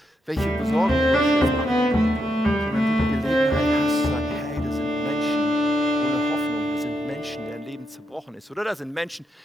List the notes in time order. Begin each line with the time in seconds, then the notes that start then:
0.35 D2 A2 G3, frame drum
0.63 A3
0.88 C4, frame drum
1.14 D4, frame drum
1.41 C4, frame drum
1.68 B3
1.94 A3, frame drum
2.20 A3, frame drum
2.45 G3, frame drum
2.72 A3
2.99 frame drum
3.25 C4, frame drum
3.52 D4, frame drum
4.04 frame drum
4.31 frame drum
4.56 D2 A2 D4, frame drum